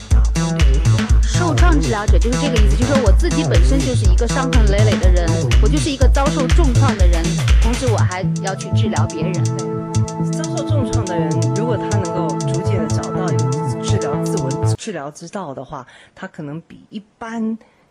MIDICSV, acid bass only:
0, 0, Header, 1, 2, 480
1, 0, Start_track
1, 0, Key_signature, 0, "minor"
1, 0, Tempo, 491803
1, 109, Time_signature, 4, 2, 24, 8
1, 14397, End_track
2, 0, Start_track
2, 0, Title_t, "Acid bass"
2, 0, Program_c, 0, 38
2, 109, Note_on_c, 0, 45, 80
2, 182, Note_off_c, 0, 45, 0
2, 349, Note_on_c, 0, 52, 78
2, 590, Note_on_c, 0, 48, 82
2, 604, Note_off_c, 0, 52, 0
2, 723, Note_on_c, 0, 52, 78
2, 738, Note_off_c, 0, 48, 0
2, 758, Note_off_c, 0, 52, 0
2, 830, Note_on_c, 0, 45, 77
2, 938, Note_off_c, 0, 45, 0
2, 963, Note_on_c, 0, 57, 77
2, 1021, Note_off_c, 0, 57, 0
2, 1071, Note_on_c, 0, 45, 82
2, 1143, Note_off_c, 0, 45, 0
2, 1312, Note_on_c, 0, 52, 76
2, 1443, Note_on_c, 0, 45, 76
2, 1458, Note_off_c, 0, 52, 0
2, 1552, Note_on_c, 0, 48, 84
2, 1566, Note_off_c, 0, 45, 0
2, 1684, Note_on_c, 0, 52, 76
2, 1698, Note_off_c, 0, 48, 0
2, 1791, Note_on_c, 0, 45, 76
2, 1806, Note_off_c, 0, 52, 0
2, 1863, Note_off_c, 0, 45, 0
2, 2031, Note_on_c, 0, 45, 82
2, 2103, Note_off_c, 0, 45, 0
2, 2271, Note_on_c, 0, 52, 79
2, 2511, Note_on_c, 0, 48, 79
2, 2525, Note_off_c, 0, 52, 0
2, 2641, Note_on_c, 0, 52, 75
2, 2656, Note_off_c, 0, 48, 0
2, 2677, Note_off_c, 0, 52, 0
2, 2750, Note_on_c, 0, 45, 77
2, 2858, Note_off_c, 0, 45, 0
2, 2883, Note_on_c, 0, 57, 76
2, 2942, Note_off_c, 0, 57, 0
2, 2990, Note_on_c, 0, 45, 83
2, 3062, Note_off_c, 0, 45, 0
2, 3230, Note_on_c, 0, 52, 75
2, 3362, Note_on_c, 0, 45, 77
2, 3376, Note_off_c, 0, 52, 0
2, 3469, Note_on_c, 0, 48, 86
2, 3484, Note_off_c, 0, 45, 0
2, 3601, Note_on_c, 0, 52, 80
2, 3615, Note_off_c, 0, 48, 0
2, 3710, Note_on_c, 0, 45, 76
2, 3725, Note_off_c, 0, 52, 0
2, 3782, Note_off_c, 0, 45, 0
2, 3950, Note_on_c, 0, 45, 83
2, 4022, Note_off_c, 0, 45, 0
2, 4191, Note_on_c, 0, 52, 78
2, 4431, Note_on_c, 0, 48, 80
2, 4446, Note_off_c, 0, 52, 0
2, 4563, Note_on_c, 0, 52, 78
2, 4577, Note_off_c, 0, 48, 0
2, 4598, Note_off_c, 0, 52, 0
2, 4672, Note_on_c, 0, 45, 78
2, 4779, Note_off_c, 0, 45, 0
2, 4803, Note_on_c, 0, 57, 76
2, 4862, Note_off_c, 0, 57, 0
2, 4910, Note_on_c, 0, 45, 84
2, 4982, Note_off_c, 0, 45, 0
2, 5151, Note_on_c, 0, 52, 76
2, 5282, Note_on_c, 0, 45, 79
2, 5297, Note_off_c, 0, 52, 0
2, 5389, Note_on_c, 0, 48, 87
2, 5403, Note_off_c, 0, 45, 0
2, 5521, Note_on_c, 0, 52, 78
2, 5536, Note_off_c, 0, 48, 0
2, 5628, Note_on_c, 0, 45, 78
2, 5642, Note_off_c, 0, 52, 0
2, 5701, Note_off_c, 0, 45, 0
2, 5868, Note_on_c, 0, 45, 84
2, 5941, Note_off_c, 0, 45, 0
2, 6107, Note_on_c, 0, 52, 78
2, 6347, Note_on_c, 0, 48, 83
2, 6361, Note_off_c, 0, 52, 0
2, 6479, Note_on_c, 0, 52, 79
2, 6494, Note_off_c, 0, 48, 0
2, 6516, Note_off_c, 0, 52, 0
2, 6587, Note_on_c, 0, 45, 80
2, 6697, Note_off_c, 0, 45, 0
2, 6719, Note_on_c, 0, 57, 76
2, 6780, Note_off_c, 0, 57, 0
2, 6827, Note_on_c, 0, 45, 83
2, 6900, Note_off_c, 0, 45, 0
2, 7068, Note_on_c, 0, 52, 76
2, 7200, Note_on_c, 0, 45, 79
2, 7215, Note_off_c, 0, 52, 0
2, 7308, Note_on_c, 0, 48, 83
2, 7323, Note_off_c, 0, 45, 0
2, 7442, Note_on_c, 0, 52, 79
2, 7456, Note_off_c, 0, 48, 0
2, 7550, Note_on_c, 0, 45, 78
2, 7564, Note_off_c, 0, 52, 0
2, 7622, Note_off_c, 0, 45, 0
2, 7790, Note_on_c, 0, 45, 80
2, 7862, Note_off_c, 0, 45, 0
2, 8029, Note_on_c, 0, 52, 75
2, 8270, Note_on_c, 0, 48, 76
2, 8284, Note_off_c, 0, 52, 0
2, 8402, Note_on_c, 0, 52, 75
2, 8417, Note_off_c, 0, 48, 0
2, 8438, Note_off_c, 0, 52, 0
2, 8510, Note_on_c, 0, 45, 75
2, 8618, Note_off_c, 0, 45, 0
2, 8641, Note_on_c, 0, 57, 75
2, 8701, Note_off_c, 0, 57, 0
2, 8750, Note_on_c, 0, 45, 81
2, 8822, Note_off_c, 0, 45, 0
2, 8990, Note_on_c, 0, 52, 72
2, 9121, Note_on_c, 0, 45, 74
2, 9136, Note_off_c, 0, 52, 0
2, 9227, Note_on_c, 0, 48, 80
2, 9242, Note_off_c, 0, 45, 0
2, 9360, Note_on_c, 0, 52, 78
2, 9375, Note_off_c, 0, 48, 0
2, 9468, Note_on_c, 0, 45, 74
2, 9482, Note_off_c, 0, 52, 0
2, 9541, Note_off_c, 0, 45, 0
2, 9707, Note_on_c, 0, 45, 82
2, 9781, Note_off_c, 0, 45, 0
2, 9948, Note_on_c, 0, 52, 74
2, 10189, Note_on_c, 0, 48, 79
2, 10204, Note_off_c, 0, 52, 0
2, 10321, Note_on_c, 0, 52, 72
2, 10336, Note_off_c, 0, 48, 0
2, 10357, Note_off_c, 0, 52, 0
2, 10430, Note_on_c, 0, 45, 78
2, 10538, Note_off_c, 0, 45, 0
2, 10561, Note_on_c, 0, 57, 72
2, 10620, Note_off_c, 0, 57, 0
2, 10669, Note_on_c, 0, 45, 80
2, 10741, Note_off_c, 0, 45, 0
2, 10909, Note_on_c, 0, 52, 73
2, 11042, Note_on_c, 0, 45, 73
2, 11057, Note_off_c, 0, 52, 0
2, 11150, Note_on_c, 0, 48, 78
2, 11165, Note_off_c, 0, 45, 0
2, 11281, Note_on_c, 0, 52, 75
2, 11296, Note_off_c, 0, 48, 0
2, 11390, Note_on_c, 0, 45, 76
2, 11404, Note_off_c, 0, 52, 0
2, 11462, Note_off_c, 0, 45, 0
2, 11631, Note_on_c, 0, 45, 79
2, 11703, Note_off_c, 0, 45, 0
2, 11870, Note_on_c, 0, 52, 75
2, 12110, Note_on_c, 0, 48, 78
2, 12124, Note_off_c, 0, 52, 0
2, 12241, Note_on_c, 0, 52, 75
2, 12256, Note_off_c, 0, 48, 0
2, 12277, Note_off_c, 0, 52, 0
2, 12350, Note_on_c, 0, 45, 77
2, 12458, Note_off_c, 0, 45, 0
2, 12479, Note_on_c, 0, 57, 74
2, 12540, Note_off_c, 0, 57, 0
2, 12588, Note_on_c, 0, 45, 83
2, 12661, Note_off_c, 0, 45, 0
2, 12827, Note_on_c, 0, 52, 74
2, 12959, Note_on_c, 0, 45, 76
2, 12973, Note_off_c, 0, 52, 0
2, 13068, Note_on_c, 0, 48, 82
2, 13082, Note_off_c, 0, 45, 0
2, 13199, Note_on_c, 0, 52, 76
2, 13214, Note_off_c, 0, 48, 0
2, 13307, Note_on_c, 0, 45, 75
2, 13322, Note_off_c, 0, 52, 0
2, 13381, Note_off_c, 0, 45, 0
2, 13548, Note_on_c, 0, 45, 80
2, 13621, Note_off_c, 0, 45, 0
2, 13787, Note_on_c, 0, 52, 76
2, 14028, Note_on_c, 0, 48, 80
2, 14042, Note_off_c, 0, 52, 0
2, 14159, Note_on_c, 0, 52, 72
2, 14174, Note_off_c, 0, 48, 0
2, 14196, Note_off_c, 0, 52, 0
2, 14268, Note_on_c, 0, 45, 74
2, 14377, Note_off_c, 0, 45, 0
2, 14397, End_track
0, 0, End_of_file